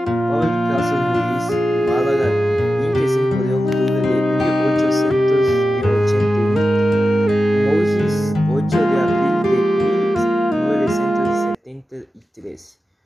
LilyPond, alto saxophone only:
\new Staff \with { instrumentName = "Alto saxophone" } { \time 4/4 \key bes \mixolydian \tempo 4 = 83 f'2 aes'2 | g'8 r8 ees'2 g'4 | aes'4 bes'4 aes'4. r8 | f'4 g'4 f'8 ees'8 f'4 | }